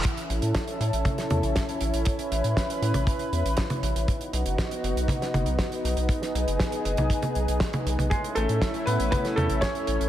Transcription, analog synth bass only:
X:1
M:4/4
L:1/16
Q:1/4=119
K:Alyd
V:1 name="Analog synth bass" clef=bass
z2 A,,, A,, z2 A,, A,,, z2 E,, A,,, z2 A,,, A,,, | z2 A,,, A,, z2 A,, A,,, z2 E,, A,,, z2 A,,, A,,, | z2 B,,, F,,, z2 F,,, B,,, z2 F,,, B,,, z2 B,,, B,,, | z2 B,,, F,,, z2 F,,, B,,, z2 B,,, B,,, z2 B,,, B,,, |
z2 A,,, A,, z2 A,, A,,, z2 E,, A,,, z2 A,,, A,,, |]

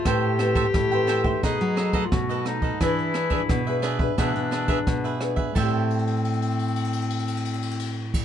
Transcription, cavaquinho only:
X:1
M:4/4
L:1/16
Q:1/4=87
K:Am
V:1 name="Cavaquinho"
[Aceg]2 [Aceg] [Aceg] z [ceg] [Aceg] [ceg] [^DB^d]2 [DABd] [DABd] z [ABd]2 [ABd] | [D^GBe]2 [DGBe] [DGBe] z [GBe] [DGBe] [GBe] [DGBe]2 [DGBe] [DGBe] z [GBe]2 [GBe] | [Aceg]16 |]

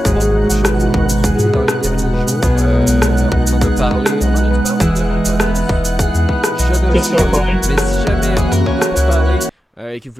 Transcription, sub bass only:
X:1
M:4/4
L:1/16
Q:1/4=101
K:Elyd
V:1 name="Sub bass" clef=bass
G,,,3 G,,,3 G,,,3 G,, z2 D,,,3 z | B,,,3 B,,,3 B,,,3 F,,, z2 B,,,3 z | E,,,3 E,,,3 E,,,3 E,, z2 B,,,3 z | F,,,3 F,,,3 F,,,3 F,, z2 C,,3 z |]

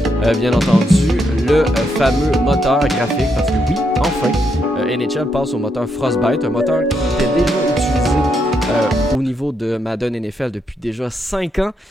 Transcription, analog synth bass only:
X:1
M:4/4
L:1/16
Q:"Swing 16ths" 1/4=105
K:Bdor
V:1 name="Analog synth bass" clef=bass
A,,,2 z G,,, z2 B,,,2 C,,2 z A,,, z2 G,,, ^A,,, | B,,,2 z F,,, z2 B,,,2 D,,2 z B,,, z2 A,,, ^D,, | z16 | B,,,2 z F,,, z2 B,,,2 D,,2 z A,,, z2 F,,, G,,, |]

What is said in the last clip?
euh, bien entendu, le fameux moteur graphique, parce que oui, enfin, NHL passe au moteur Frostbite, un moteur qui était déjà utilisé au niveau de Madden NFL depuis déjà 5 ans